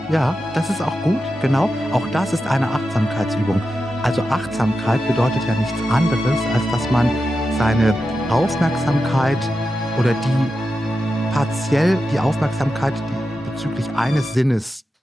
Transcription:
<<
  \new Staff \with { instrumentName = "Violin section" } { \time 12/8 \key a \major \tempo 4. = 52 gis''4. e''1 r8 | a''4. cis'''4 b''8 a''4 fis''8 gis''4. | gis''4. a''2. r4 d'''8 | }
  \new Staff \with { instrumentName = "Violin section" } { \time 12/8 \key a \major << { e''2. e''4. e''4. | e''4. e''4. d''4. b'4. | cis''4. cis''1~ cis''16 r16 | } \\ { e'1~ e'8 e'4. | e'4. e'4. fis'4. e'4. | e'4. e'1~ e'16 r16 | } >> }
  \new Staff \with { instrumentName = "Viola section" } { \time 12/8 \key a \major << { e'8 b8 cis'8 d'4. e'4. e'4. | cis'4. cis'4. d'4. d'4. | cis'4. cis'1~ cis'16 r16 | } \\ { cis'4. b8 gis8 a8 b8 cis'8 d'8 b4. | a4. a4. a4. e4. | e4. e1~ e16 r16 | } >> }
  \new Staff \with { instrumentName = "Cello section" } { \clef bass \time 12/8 \key a \major gis,1. | a,2. d,4. e,4. | a,1~ a,4.~ a,16 r16 | }
  \new Staff \with { instrumentName = "Double bass section" } { \clef bass \time 12/8 \key a \major gis,,1. | a,,2. d,4. e,,4. | a,,1~ a,,4.~ a,,16 r16 | }
>>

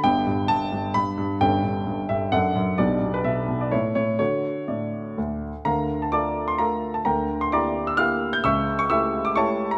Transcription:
<<
  \new Staff \with { instrumentName = "Grand piano" } { \time 3/4 \key d \major \tempo 4 = 130 << { g''4 a''4 b''4 | g''4. e''8 fis''4 | d''8. b'16 e''8. d''16 cis''8 cis''8 | cis''4 d''4. r8 |
\key d \minor <bes' f'' bes''>8. a''16 <d'' a'' d'''>8. c'''16 <bes' bes''>8. a''16 | <bes' g'' bes''>8. c'''16 <d'' bes'' d'''>8. e'''16 <f'' f'''>8. g'''16 | <e'' cis''' e'''>8. cis'''16 <e'' cis''' e'''>8. d'''16 <cis'' a'' cis'''>8. bes''16 | } \\ { <b g'>2. | <cis' a'>2 <d' a'>4 | <d' g'>2 <e' a'>4 | r2. |
r2. | r2. | r2. | } >> }
  \new Staff \with { instrumentName = "Grand piano" } { \clef bass \time 3/4 \key d \major <g,, g,>8 g,8 g,8 g,8 g,8 g,8 | <g,, g,>8 g,8 g,8 g,8 fis,8 fis,8 | <b,, b,>8 b,8 b,8 b,8 a,8 a,8 | <d fis' a'>4 a,4 d,4 |
\key d \minor <d, d>4 <a f' a'>4 <a f' a'>4 | <d, d>4 <bes e' g'>4 <bes e' g'>4 | <cis, cis>4 <a e' g'>4 <a e' g'>4 | }
>>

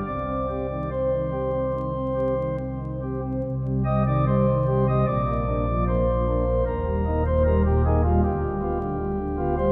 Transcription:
<<
  \new Staff \with { instrumentName = "Pipe organ" } { \time 4/4 \key c \minor \tempo 4 = 75 d''4 c''2 r4 | r8 ees''16 d''16 c''8. ees''16 d''4 c''4 | bes'8. c''16 bes'16 g'16 aes'16 f'16 g'4.~ g'16 c''16 | }
  \new Staff \with { instrumentName = "Pipe organ" } { \clef bass \time 4/4 \key c \minor << { c16 c'16 <c' g'>16 ees16 c'16 ees16 <c' g'>16 c'16 ees16 c'16 <c' g'>16 ees16 c'16 ees16 <c' g'>16 c'16 | c16 g16 <g g'>16 ees16 g16 ees16 <g g'>16 g16 bes,16 bes16 <bes d'>16 f16 bes16 f16 <bes d'>16 bes16 | ees,16 g16 <bes ees'>16 bes,16 g16 bes,16 <bes ees'>16 g16 d,16 g16 <b f'>16 d16 g16 d16 <b f'>16 g16 | } \\ { c,1 | c,2 bes,,2 | ees,,2 d,,2 | } >> }
>>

